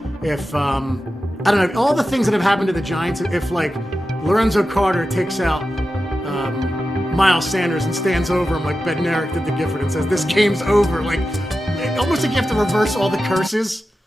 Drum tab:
SH |----------------|----------------|----------------|----------------|
T1 |----------------|----------------|----------------|----------------|

SH |x--xx--xx--xx--x|
T1 |o----o----o----o|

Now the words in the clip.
If um, I don't know all the things that have happened to the Giants, if like Lorenzo Carter takes out um, Miles Sanders and stands over him like Bednarik did to Gifford and says, "This game's over." Like, it, almost like you have to reverse all the curses